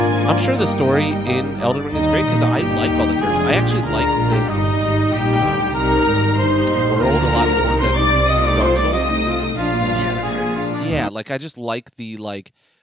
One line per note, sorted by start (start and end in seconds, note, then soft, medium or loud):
0.00 0.58 G#1 medium
0.00 0.57 F3 medium
0.00 0.40 G#3 medium
0.00 1.60 A#3 medium
0.00 0.41 D4 medium
0.00 0.57 F4 medium
0.00 0.57 A#4 medium
0.00 0.57 D5 medium
0.00 0.40 G#5 medium
0.00 0.40 G#5 loud
0.24 0.40 A#3 medium
0.24 0.40 F4 medium
0.24 0.39 D5 medium
0.41 0.58 F3 medium
0.41 0.58 F5 medium
0.41 0.60 F5 medium
0.57 1.69 G1 medium
0.57 1.57 G3 medium
0.57 1.72 G3 medium
0.57 0.75 A#3 medium
0.57 1.58 D#4 medium
0.57 1.72 D#4 medium
0.57 0.74 G4 medium
0.57 1.18 A#4 medium
0.57 0.73 D#5 medium
0.57 1.19 D#5 medium
0.57 1.57 G5 loud
0.57 1.59 G5 medium
0.92 1.08 A#3 medium
0.92 1.07 G4 medium
0.92 1.07 D#5 medium
1.26 1.42 A#3 medium
1.26 1.41 G4 medium
1.26 1.57 A#4 medium
1.26 1.41 D#5 medium
1.60 1.75 A#3 medium
1.60 1.75 G4 medium
1.60 1.93 D5 medium
1.60 1.75 D#5 medium
1.92 2.23 D#2 medium
1.92 2.23 D#3 medium
1.92 2.53 G3 medium
1.92 2.53 D#4 medium
1.92 2.60 D#4 loud
1.92 2.53 D#4 medium
1.92 2.58 D#4 medium
1.92 2.53 D#5 loud
1.92 2.54 D#5 medium
2.25 2.56 A#1 medium
2.25 2.57 A#2 medium
2.56 2.88 G1 medium
2.56 2.88 G2 medium
2.56 3.19 G3 medium
2.56 3.20 A#3 medium
2.56 3.20 D#4 medium
2.56 3.20 G4 medium
2.56 3.21 G4 medium
2.56 3.22 G5 loud
2.56 3.20 G5 loud
2.90 3.21 D#2 medium
3.21 3.52 F1 medium
3.21 3.52 F2 medium
3.21 3.85 G#3 medium
3.21 4.49 G#3 medium
3.21 3.85 D4 medium
3.21 3.84 F4 medium
3.21 3.54 G#4 medium
3.21 3.53 G#4 medium
3.21 3.52 G#4 medium
3.21 3.51 G#5 medium
3.21 3.54 G#5 loud
3.52 3.85 A#1 medium
3.52 3.85 A#2 medium
3.52 3.69 G4 medium
3.52 3.60 G4 medium
3.52 3.69 G5 medium
3.52 3.60 G5 loud
3.68 3.75 G#4 medium
3.68 3.77 G#4 medium
3.68 3.85 G#5 medium
3.68 3.76 G#5 medium
3.84 4.16 D2 medium
3.84 4.16 D3 medium
3.84 4.48 G#3 medium
3.84 4.48 D4 medium
3.84 4.47 F4 medium
3.84 4.32 A#4 medium
3.84 4.34 A#4 loud
3.84 4.31 A#5 loud
3.84 4.32 A#5 loud
4.17 4.48 A#1 medium
4.17 4.48 A#2 medium
4.32 4.51 G4 medium
4.32 4.48 G4 medium
4.32 4.49 G5 medium
4.32 4.49 G5 loud
4.47 4.80 G1 medium
4.47 4.79 G2 medium
4.47 5.11 G3 medium
4.47 5.10 D#4 medium
4.47 5.12 D#4 medium
4.47 5.13 D#4 medium
4.47 5.15 D#4 medium
4.47 5.74 D#4 medium
4.47 5.10 D#5 medium
4.47 5.11 D#5 loud
4.80 5.11 G#1 medium
4.80 5.11 G#2 medium
5.11 5.43 A#1 medium
5.11 5.42 A#2 medium
5.11 5.73 G3 medium
5.11 5.74 G3 medium
5.11 5.74 D#4 medium
5.11 5.74 G4 medium
5.11 5.74 G4 loud
5.11 5.75 G4 medium
5.11 5.73 G5 loud
5.11 5.75 G5 loud
5.43 5.75 D2 medium
5.43 5.74 D3 medium
5.73 6.05 C2 medium
5.73 6.05 C3 loud
5.73 6.37 G3 medium
5.73 6.37 D#4 medium
5.73 6.36 A#4 loud
5.73 6.37 A#4 loud
5.73 6.36 A#5 loud
6.06 6.37 G#1 medium
6.06 6.37 G#2 medium
6.37 6.70 G1 medium
6.37 6.69 G2 medium
6.37 7.00 G3 medium
6.37 7.00 D#4 medium
6.37 7.03 C5 medium
6.37 7.01 C5 medium
6.37 7.02 C5 medium
6.37 7.01 C6 loud
6.37 7.00 C6 medium
6.69 7.00 A#1 medium
6.69 7.00 A#2 medium
7.01 7.60 D2 loud
7.01 7.60 D3 medium
7.01 7.16 A#3 medium
7.01 7.15 F4 medium
7.01 7.82 A#4 loud
7.01 7.78 A#4 loud
7.01 7.82 A#4 loud
7.01 7.78 A#5 loud
7.01 7.79 A#5 loud
7.18 7.33 F3 medium
7.18 7.33 D4 medium
7.33 7.45 F3 medium
7.33 7.49 A#3 medium
7.33 7.49 F4 medium
7.33 7.45 F4 medium
7.49 7.65 F3 medium
7.49 7.64 D4 medium
7.64 9.57 C2 medium
7.64 9.57 C3 medium
7.64 7.79 D#3 medium
7.64 7.79 D#4 medium
7.80 7.96 G3 medium
7.80 7.96 C4 medium
7.80 7.97 C5 medium
7.80 7.96 C5 medium
7.80 7.97 C5 loud
7.80 7.96 C6 loud
7.80 7.99 C6 loud
7.96 8.12 D#3 medium
7.96 8.07 G3 medium
7.96 8.12 D#4 medium
7.96 8.08 D#4 medium
7.96 8.28 D5 medium
7.96 8.28 D5 loud
7.96 8.27 D5 loud
7.96 8.28 D6 loud
7.96 8.29 D6 loud
8.13 8.28 G3 medium
8.13 8.28 C4 medium
8.28 8.43 C4 medium
8.28 8.43 F4 medium
8.28 8.44 D#5 loud
8.28 8.46 D#5 medium
8.28 8.46 D#5 loud
8.28 8.44 D#6 loud
8.28 8.48 D#6 medium
8.45 8.61 A3 medium
8.45 8.61 D#4 medium
8.45 8.63 D5 loud
8.45 8.61 D5 medium
8.45 8.62 D5 medium
8.45 8.61 D6 loud
8.45 8.63 D6 medium
8.60 8.72 A3 medium
8.60 8.77 C4 medium
8.60 8.72 F4 medium
8.60 8.77 F4 medium
8.60 8.78 C5 medium
8.60 8.77 C5 medium
8.60 8.79 C5 loud
8.60 8.77 C6 loud
8.60 8.79 C6 medium
8.77 8.93 A3 medium
8.77 8.93 D#4 medium
8.77 8.92 D5 medium
8.77 8.93 D5 medium
8.77 8.83 D5 medium
8.77 8.93 D6 loud
8.77 8.93 D6 medium
8.93 9.08 C4 medium
8.93 9.08 F4 medium
8.93 9.34 D#5 loud
8.93 9.56 D#5 medium
8.93 9.34 D#5 loud
8.93 9.57 D#6 loud
8.93 9.35 D#6 loud
9.09 9.25 A3 medium
9.09 9.25 D#4 medium
9.25 9.37 A3 medium
9.25 9.41 C4 medium
9.25 9.41 F4 medium
9.25 9.37 F4 medium
9.41 9.57 A3 medium
9.41 9.57 D#4 medium
9.57 10.89 A#1 medium
9.57 10.89 A#2 medium
9.57 9.73 F3 medium
9.57 10.20 F3 medium
9.57 9.72 D4 medium
9.57 10.20 D4 medium
9.57 10.19 F4 medium
9.57 10.25 F4 medium
9.57 10.22 F4 loud
9.57 10.19 F5 loud
9.57 10.22 F5 loud
9.74 9.90 A#3 medium
9.74 9.90 F4 medium
9.91 10.07 F3 medium
9.91 10.07 D4 medium
10.07 10.23 A#3 medium
10.07 10.23 F4 medium
10.23 10.91 F3 medium
10.23 10.39 G#3 medium
10.23 10.39 D4 medium
10.23 10.91 D4 medium
10.23 10.55 G#4 medium
10.23 10.57 G#4 medium
10.23 10.59 G#4 medium
10.23 10.57 G#5 medium
10.23 10.58 G#5 loud
10.40 10.57 A#3 medium
10.40 10.57 F4 medium
10.56 10.75 G#3 medium
10.56 10.75 D4 soft
10.56 10.64 F4 medium
10.56 10.75 F4 medium
10.56 10.64 F5 medium
10.56 10.75 F5 medium
10.74 10.91 A#3 medium
10.74 10.82 D4 medium
10.74 10.92 D4 medium
10.74 10.83 D4 medium
10.74 10.92 F4 medium
10.74 10.91 D5 medium
10.74 10.92 D5 medium
10.91 11.08 D#2 medium
10.91 11.08 D#3 medium
10.91 10.98 D#3 soft
10.91 11.08 G3 medium
10.91 11.08 A#3 soft
10.91 11.08 D#4 medium
10.91 11.08 D#5 medium
10.99 11.07 D#3 soft